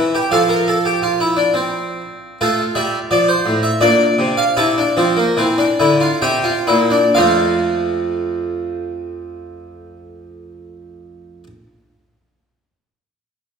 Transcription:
0.00 0.18 E3 medium
0.00 0.12 E4 medium
0.00 0.29 E5 medium
0.15 0.31 G4 medium
0.31 2.01 F3 medium
0.31 0.48 A4 medium
0.31 2.01 F5 medium
0.49 0.66 A#4 medium
0.68 0.84 A4 medium
0.85 1.01 G4 medium
1.02 1.18 F4 medium
1.20 1.36 E4 medium
1.37 1.53 D4 medium
1.54 2.38 C4 medium
2.41 2.63 A3 medium
2.41 3.79 F4 medium
2.41 2.63 A4 medium
2.75 2.97 G3 medium
2.75 2.97 E5 medium
3.11 3.33 F3 medium
3.11 3.28 D5 medium
3.28 3.51 C5 medium
3.46 3.68 A2 medium
3.63 3.81 E5 medium
3.81 4.04 A#2 medium
3.81 4.55 D4 medium
3.81 4.36 D5 medium
4.18 4.42 C3 medium
4.37 4.57 F5 medium
4.57 4.81 C3 medium
4.57 4.76 E4 medium
4.57 6.19 A5 medium
4.78 4.97 D4 medium
4.97 5.22 F3 medium
4.97 5.16 C4 medium
5.17 5.37 A#3 medium
5.37 5.63 E3 medium
5.37 5.58 C4 medium
5.58 5.79 D4 medium
5.80 6.07 D3 medium
5.80 6.01 E4 medium
6.00 6.22 F4 medium
6.22 6.51 C3 medium
6.22 6.45 G4 medium
6.22 7.13 G5 medium
6.44 6.67 F4 medium
6.67 6.98 A#2 medium
6.67 6.91 E4 medium
6.90 7.15 D4 medium
7.15 11.44 F2 medium
7.15 11.47 F3 medium
7.15 11.47 A3 medium
7.15 11.44 F4 medium
7.15 11.43 F5 medium

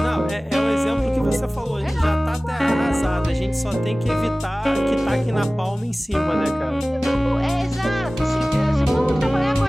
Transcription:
0.00 0.93 D#2 medium
0.00 0.27 D#4 loud
0.16 0.27 F3 medium
0.16 0.27 A#3 soft
0.16 0.27 D#4 medium
0.16 0.27 G#4 soft
0.16 0.28 C5 medium
0.29 closed hi-hat soft
0.51 1.02 C#4 loud
0.51 snare medium
0.51 ride medium
0.86 open hi-hat soft
0.97 1.61 A#1 medium
0.97 1.21 C4 medium
0.97 open hi-hat soft
1.20 1.30 D#3 medium
1.20 1.31 G#3 medium
1.20 1.64 G#3 medium
1.20 1.31 C#4 medium
1.20 1.31 G4 medium
1.20 1.31 A#4 medium
1.31 closed hi-hat medium
1.54 open hi-hat soft
1.65 1.97 C#2 medium
1.65 open hi-hat soft
1.87 snare soft
1.99 2.86 D#2 medium
1.99 2.33 D#4 loud
1.99 open hi-hat soft
2.34 closed hi-hat soft
2.56 3.08 C#4 medium
2.56 open hi-hat soft
2.68 3.20 F3 medium
2.68 3.20 A#3 medium
2.68 3.21 D#4 medium
2.68 3.21 G#4 medium
2.68 3.21 C5 medium
2.68 closed hi-hat soft
2.90 muted upright bass stroke soft
2.90 kick soft
3.02 3.67 A#1 medium
3.02 3.31 D#4 medium
3.02 open hi-hat soft
3.24 kick medium
3.24 ride medium
3.29 3.73 C4 medium
3.59 open hi-hat soft
3.71 4.03 A#2 medium
3.71 4.24 F3 medium
3.71 4.24 A#3 medium
3.71 4.25 D#4 soft
3.71 4.25 G#4 soft
3.71 4.25 C5 medium
3.71 closed hi-hat soft
4.05 5.05 G#1 medium
4.05 4.39 D#4 loud
4.05 open hi-hat soft
4.40 closed hi-hat medium
4.63 5.07 C#4 medium
4.63 open hi-hat soft
4.75 5.27 G3 medium
4.75 5.27 F4 medium
4.75 5.27 A#4 medium
4.75 5.27 C5 medium
4.75 5.28 C#5 medium
4.75 closed hi-hat soft
4.97 snare soft
4.97 open hi-hat soft
5.08 5.96 A#1 medium
5.08 5.21 C4 medium
5.08 open hi-hat soft
5.32 5.42 D#3 medium
5.32 5.42 G#3 medium
5.32 5.75 G#3 medium
5.32 5.43 C#4 medium
5.32 5.43 G4 medium
5.32 5.43 A#4 medium
5.43 closed hi-hat soft
5.65 open hi-hat soft
5.77 open hi-hat soft
5.99 muted upright bass stroke soft
6.11 7.11 D#2 medium
6.11 6.72 D#4 loud
6.11 open hi-hat soft
6.33 6.45 D#3 medium
6.33 6.45 G#3 medium
6.33 6.45 C#4 medium
6.33 6.45 G4 medium
6.33 6.45 A#4 medium
6.46 closed hi-hat medium
6.70 6.81 C#4 medium
6.80 7.02 C4 medium
6.80 closed hi-hat medium
7.02 7.81 C#4 medium
7.02 snare medium
7.02 ride medium
7.14 8.14 A#1 medium
7.49 closed hi-hat soft
7.59 snare soft
7.71 snare soft
7.71 open hi-hat soft
7.83 8.18 F3 medium
7.83 8.18 A#3 medium
7.83 8.18 D#4 medium
7.83 8.18 G#4 soft
7.83 8.18 C5 medium
7.83 closed hi-hat soft
8.05 open hi-hat soft
8.17 8.51 B1 medium
8.17 8.77 D#4 loud
8.17 ride medium
8.28 snare soft
8.40 snare soft
8.52 8.85 C#2 medium
8.52 hi-hat pedal medium
8.52 ride medium
8.76 8.86 C#4 medium
8.86 9.19 D#2 medium
8.86 9.07 D3 medium
8.86 9.07 G3 medium
8.86 9.19 B3 medium
8.86 9.07 C4 medium
8.86 9.07 F4 medium
8.86 9.08 A4 medium
8.86 snare soft
8.86 hi-hat pedal medium
8.86 ride medium
9.08 9.38 D#3 medium
9.08 9.39 G#3 medium
9.08 9.39 C#4 soft
9.08 9.39 F#4 medium
9.08 9.39 A#4 medium
9.08 kick soft
9.08 ride soft
9.21 9.54 B1 medium
9.21 9.67 C#4 medium
9.21 ride medium
9.55 9.67 G#1 medium
9.55 hi-hat pedal medium
9.55 ride medium

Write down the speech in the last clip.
Não, é, é o exemplo que você falou, é, já tá terra arrasada, a gente só tem que evitar que taque na palma em cima, né, cara? E vamos, é exato, assim, assim, vamos trabalhar com a